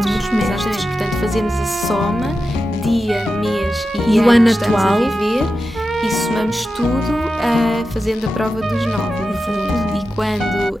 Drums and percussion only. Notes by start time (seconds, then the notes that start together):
0.05 high conga, long guiro
0.41 high conga, short guiro
0.59 short guiro
0.77 high conga, long guiro
1.12 high conga, short guiro
1.30 short guiro
1.48 high conga, long guiro
1.83 high conga, short guiro
2.01 high conga, short guiro
2.19 long guiro
2.25 high conga
2.36 low conga
2.48 low conga
2.55 short guiro
2.73 short guiro
2.84 low conga
2.90 high conga, long guiro
3.27 high conga, short guiro
3.45 short guiro
3.62 high conga, long guiro
3.98 high conga, short guiro
4.16 short guiro
4.34 high conga, long guiro
4.69 high conga, short guiro
4.87 short guiro
5.05 high conga, long guiro
5.41 high conga, low conga, short guiro
5.59 short guiro
5.76 high conga, long guiro
6.12 high conga, short guiro
6.30 short guiro
6.47 high conga, long guiro
6.83 high conga, short guiro
7.01 short guiro
7.19 high conga, long guiro
7.54 high conga, short guiro
7.73 short guiro
7.90 high conga, long guiro
8.26 high conga, low conga, short guiro
8.44 short guiro
8.61 high conga, long guiro
8.98 high conga, short guiro
9.16 short guiro
9.33 high conga, long guiro
9.69 high conga, short guiro
9.87 short guiro
10.05 high conga, long guiro
10.41 high conga, short guiro
10.59 short guiro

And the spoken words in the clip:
números mestres. Exatamente. Portanto, fazemos a soma, dia, mês e, E ano ano que estamos atual. a viver e somamos tudo ah, fazendo a prova dos 9, no fundo. Exatamente. E quando